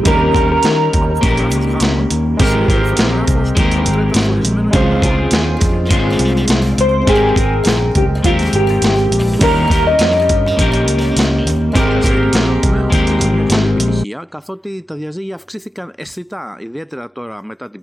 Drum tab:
HH |x-x-x-x-xxx-x-x-|x-x-x-x-xxx-x-x-|x-x-x-x-x-x-x-x-|x-x-x-x-xxx-x-x-|
SD |----o-------o---|----o-------o---|----o-------o---|----o-------o---|
BD |o-o---o-o-------|o-o---o-o-------|o-o---o-o-------|o-o---o-o-------|

HH |x-x-x-x-xxx-x-x-|x-x-x-x-xxx-x-x-|
SD |----o-------o---|----o-------o---|
BD |o-o---o-o-------|o-o---o-o-------|